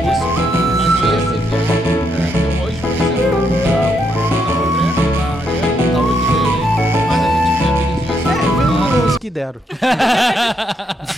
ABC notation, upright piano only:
X:1
M:4/4
L:1/8
Q:1/4=183
K:A
V:1 name="Upright piano"
z [B,EG] [B,EG] [B,EF] z2 [B,EG] z | z [CEA] [CEA] [CEA] z2 [CEA] z | z [B,EG] [B,EG] [B,EG] z2 [B,EG] z | z [CEA] [CEF] [CEA] z2 [CEA] z |
z [B,EG] [B,EG] [B,EF] z2 [B,EG] z | z [CEA] [CEA] [CEB] z2 [CEB] z | z [B,EG] [B,EG] [B,EG] z2 [B,EB] z |]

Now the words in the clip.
o curso, mas não ia ser viável. né? É. Então hoje, por exemplo, né, não tá o Mar... não tá o André, não tá a Ariane, não tá o Odilei, Odilei. mas a gente viabilizou isso. É, veio Claro. os que deram.